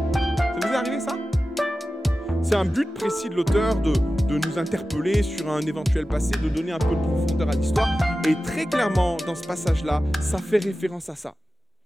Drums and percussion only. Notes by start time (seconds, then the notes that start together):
0.14 kick, closed hi-hat
0.37 kick, closed hi-hat
0.61 finger snap, closed hi-hat
0.85 closed hi-hat
1.09 closed hi-hat
1.33 kick, closed hi-hat
1.57 closed hi-hat
1.81 closed hi-hat
2.05 kick, closed hi-hat
2.52 finger snap, closed hi-hat
2.76 closed hi-hat
3.00 closed hi-hat
3.47 kick, closed hi-hat
3.71 closed hi-hat
3.95 kick, closed hi-hat
4.18 kick, closed hi-hat
4.42 finger snap, closed hi-hat
4.66 closed hi-hat
4.90 closed hi-hat
5.14 kick, closed hi-hat
5.38 closed hi-hat
5.62 closed hi-hat
5.86 kick, closed hi-hat
6.33 finger snap, closed hi-hat
6.57 closed hi-hat
6.81 kick, closed hi-hat
7.28 closed hi-hat
7.52 closed hi-hat
7.76 kick, closed hi-hat
7.99 kick, closed hi-hat
8.24 finger snap, closed hi-hat
8.48 closed hi-hat
8.72 closed hi-hat
8.95 kick, closed hi-hat
9.19 closed hi-hat
9.43 closed hi-hat
9.67 kick, closed hi-hat
10.14 finger snap, closed hi-hat
10.38 closed hi-hat
10.62 closed hi-hat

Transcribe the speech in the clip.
Ça vous est arrivé ça? C'est un but précis de l'auteur de, nous interpeller sur un éventuel passé, de donner un peu de profondeur à l'histoire, et très clairement, dans ce passage-là, ça fait référence à ça.